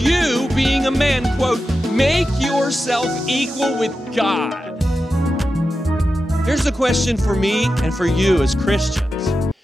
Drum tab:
CC |----------------|----------------|x---------------|----------------|
HH |-xox-xox-xox-xox|----------------|-xox-xox-xox-xox|-xox-xox-xox-xox|
SH |----------------|----------------|xxxxxxxxxxxxxxxx|xxxxxxxxxxxxxxxx|
CP |----------------|----------------|----x-------x---|----x-------x---|
SD |oooooooooooooo--|----------------|----------------|----------------|
BD |o---o---o-------|----------------|o---o---o---o---|o---o---o---o---|